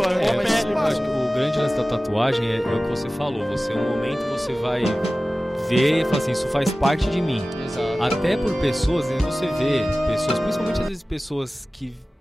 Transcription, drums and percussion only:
4.85 snare
5.03 snare
5.76 snare
6.12 snare
6.66 snare
6.85 snare
7.01 kick, closed hi-hat
7.38 closed hi-hat
7.73 closed hi-hat
8.10 cross-stick, closed hi-hat
8.47 closed hi-hat
8.83 kick, closed hi-hat
9.19 kick, closed hi-hat
9.57 closed hi-hat
9.92 closed hi-hat
10.29 cross-stick, closed hi-hat
10.66 closed hi-hat

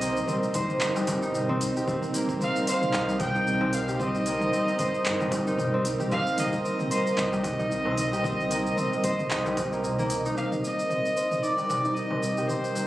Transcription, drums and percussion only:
0.01 open hi-hat, darbuka ka, shaker
0.17 shaker
0.28 mid tom, shaker
0.43 shaker
0.54 kick, open hi-hat, darbuka tek, shaker
0.69 mid tom, shaker
0.81 clap, shaker
0.96 darbuka tek, shaker
1.07 kick, mid tom, open hi-hat, darbuka tek, shaker
1.23 shaker
1.34 darbuka dum, shaker
1.49 mid tom
1.61 open hi-hat, shaker
1.76 shaker
1.88 kick, shaker
2.02 mid tom, shaker
2.14 open hi-hat, shaker
2.29 kick, shaker
2.41 mid tom, shaker
2.56 shaker
2.67 open hi-hat, shaker
2.82 mid tom, shaker
2.93 clap, shaker
3.09 darbuka ka, shaker
3.20 kick, mid tom, open hi-hat, darbuka tek, darbuka dum, shaker
3.35 shaker
3.47 shaker
3.61 mid tom, darbuka tek, darbuka dum
3.73 open hi-hat, shaker
3.88 darbuka ka, darbuka dum, shaker
4.00 kick, mid tom, shaker
4.15 shaker
4.26 open hi-hat, darbuka ka, shaker
4.41 mid tom, shaker
4.53 shaker
4.68 shaker
4.79 kick, mid tom, open hi-hat, darbuka tek, shaker
4.94 shaker
5.06 clap, shaker
5.20 mid tom, darbuka tek, shaker
5.31 kick, open hi-hat, darbuka tek, shaker
5.47 shaker
5.57 mid tom, darbuka dum, shaker
5.85 open hi-hat, shaker
6.00 mid tom, shaker
6.12 kick, shaker
6.27 shaker
6.38 mid tom, open hi-hat, shaker
6.53 kick, shaker
6.65 shaker
6.79 mid tom, shaker
6.91 open hi-hat, shaker
7.07 shaker
7.18 clap, mid tom, shaker
7.32 darbuka ka, shaker
7.44 kick, open hi-hat, darbuka tek, darbuka dum, shaker
7.59 mid tom, shaker
7.72 shaker
7.85 darbuka tek, darbuka dum
7.97 mid tom, open hi-hat, shaker
8.12 darbuka ka, darbuka dum, shaker
8.24 kick, shaker
8.40 mid tom, shaker
8.50 open hi-hat, darbuka ka, shaker
8.66 shaker
8.77 mid tom, shaker
8.92 darbuka tek, shaker
9.03 kick, open hi-hat, darbuka tek, shaker
9.19 mid tom, shaker
9.31 clap, shaker
9.45 darbuka tek, shaker
9.57 kick, mid tom, open hi-hat, darbuka tek, shaker
9.73 shaker
9.84 darbuka dum, shaker
9.99 mid tom, shaker
10.10 open hi-hat, darbuka dum, shaker
10.25 shaker
10.37 shaker
10.52 mid tom, shaker
10.64 shaker
10.79 shaker
10.90 mid tom, shaker
11.06 shaker
11.17 shaker
11.31 mid tom, shaker
11.44 shaker
11.58 darbuka ka, shaker
11.69 mid tom, darbuka tek, darbuka dum, shaker
11.85 shaker
11.97 shaker
12.10 mid tom, darbuka tek, darbuka dum
12.23 shaker
12.37 darbuka ka, darbuka dum, shaker
12.49 mid tom, shaker
12.64 shaker
12.75 darbuka ka, shaker

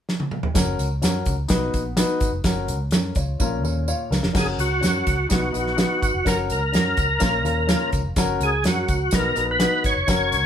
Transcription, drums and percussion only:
0.09 snare
0.20 high tom
0.31 mid tom
0.43 floor tom
0.55 kick, snare, closed hi-hat, tambourine
0.79 closed hi-hat, tambourine
1.02 snare, closed hi-hat, tambourine
1.26 kick, closed hi-hat, tambourine
1.49 kick, snare, closed hi-hat, tambourine
1.74 kick, closed hi-hat, tambourine
1.97 snare, closed hi-hat, tambourine
2.20 kick, closed hi-hat, tambourine
2.44 kick, snare, closed hi-hat, tambourine
2.68 closed hi-hat, tambourine
2.91 snare, closed hi-hat, tambourine
3.15 kick, closed hi-hat, tambourine
3.40 kick, tambourine
3.65 tambourine
3.88 tambourine
4.12 snare, tambourine
4.23 snare
4.35 kick, snare, crash, tambourine
4.59 closed hi-hat, tambourine
4.83 snare, closed hi-hat, tambourine
5.07 kick, closed hi-hat, tambourine
5.30 kick, snare, closed hi-hat, tambourine
5.54 closed hi-hat, tambourine
5.67 snare
5.78 snare, closed hi-hat, tambourine
6.02 kick, closed hi-hat, tambourine
6.26 kick, snare, closed hi-hat, tambourine
6.50 closed hi-hat, tambourine
6.74 snare, closed hi-hat, tambourine
6.97 kick, closed hi-hat, tambourine
7.20 kick, snare, closed hi-hat, tambourine
7.45 closed hi-hat, tambourine
7.69 snare, closed hi-hat, tambourine
7.93 kick, closed hi-hat, tambourine
8.16 kick, snare, closed hi-hat, tambourine
8.41 closed hi-hat, tambourine
8.64 snare, closed hi-hat, tambourine
8.88 kick, closed hi-hat, tambourine
9.11 kick, snare, closed hi-hat, tambourine
9.36 closed hi-hat, tambourine
9.60 snare, closed hi-hat, tambourine
9.84 kick, closed hi-hat, tambourine
10.08 kick, snare, closed hi-hat, tambourine
10.32 closed hi-hat, tambourine

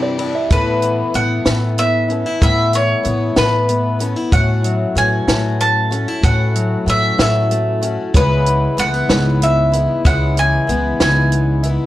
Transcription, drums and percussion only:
0.19 ride
0.50 kick, closed hi-hat
0.82 closed hi-hat
1.14 closed hi-hat
1.46 snare, closed hi-hat
1.78 closed hi-hat
2.10 closed hi-hat
2.42 kick, closed hi-hat
2.73 closed hi-hat
3.05 closed hi-hat
3.37 snare, closed hi-hat
3.69 closed hi-hat
4.00 closed hi-hat
4.32 kick, closed hi-hat
4.64 closed hi-hat
4.96 closed hi-hat
5.28 snare, closed hi-hat
5.60 closed hi-hat
5.92 closed hi-hat
6.23 kick, closed hi-hat
6.55 closed hi-hat
6.87 closed hi-hat
7.19 snare, closed hi-hat
7.51 closed hi-hat
7.82 closed hi-hat
8.14 kick, closed hi-hat
8.46 closed hi-hat
8.78 closed hi-hat
9.10 snare, closed hi-hat
9.42 closed hi-hat
9.73 closed hi-hat
10.05 kick, closed hi-hat
10.37 closed hi-hat
10.69 closed hi-hat
11.00 snare, closed hi-hat
11.32 closed hi-hat
11.64 closed hi-hat

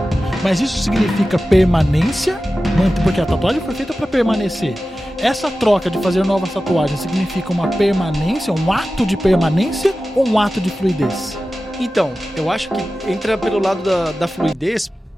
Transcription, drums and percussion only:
0.11 kick, closed hi-hat
0.33 cross-stick, closed hi-hat
0.37 closed hi-hat
0.40 closed hi-hat
0.54 closed hi-hat
0.75 closed hi-hat
0.96 snare, closed hi-hat
1.09 cross-stick
1.17 closed hi-hat
1.30 closed hi-hat
1.38 closed hi-hat
1.51 kick
1.59 closed hi-hat
1.80 kick, closed hi-hat
2.02 cross-stick, closed hi-hat
2.06 closed hi-hat
2.09 closed hi-hat
2.23 closed hi-hat
2.44 closed hi-hat
2.65 snare, closed hi-hat
2.78 cross-stick
2.86 closed hi-hat
2.99 snare, closed hi-hat
3.07 closed hi-hat
3.28 kick, closed hi-hat
3.49 closed hi-hat
3.70 closed hi-hat
3.75 closed hi-hat
3.78 closed hi-hat
3.92 closed hi-hat
4.13 closed hi-hat
4.34 closed hi-hat
4.55 closed hi-hat
4.76 closed hi-hat
4.97 closed hi-hat
5.18 closed hi-hat
5.40 closed hi-hat
5.44 closed hi-hat
5.47 closed hi-hat
5.61 closed hi-hat
5.82 closed hi-hat
6.03 closed hi-hat
6.24 closed hi-hat
6.37 closed hi-hat
6.45 closed hi-hat
6.66 closed hi-hat
6.87 closed hi-hat
7.09 closed hi-hat
7.13 closed hi-hat
7.16 closed hi-hat
7.30 closed hi-hat
7.51 closed hi-hat
7.72 closed hi-hat
7.93 closed hi-hat
8.14 closed hi-hat
8.35 closed hi-hat
8.57 closed hi-hat
8.78 closed hi-hat
8.82 closed hi-hat
8.85 closed hi-hat
8.99 closed hi-hat
9.20 closed hi-hat
9.41 closed hi-hat
9.62 closed hi-hat
9.75 closed hi-hat
9.83 closed hi-hat
10.04 closed hi-hat
10.26 closed hi-hat
10.47 closed hi-hat
10.51 closed hi-hat
10.54 closed hi-hat
10.68 closed hi-hat
10.89 closed hi-hat
11.10 closed hi-hat
11.31 closed hi-hat
11.52 closed hi-hat
11.74 closed hi-hat
11.95 closed hi-hat
12.16 closed hi-hat
12.20 closed hi-hat
12.23 closed hi-hat
12.37 closed hi-hat
12.58 closed hi-hat
12.79 closed hi-hat
13.00 closed hi-hat
13.13 closed hi-hat
13.21 closed hi-hat
13.43 closed hi-hat
13.64 closed hi-hat
13.85 closed hi-hat
13.89 closed hi-hat
13.92 closed hi-hat
14.06 closed hi-hat
14.27 closed hi-hat
14.48 closed hi-hat

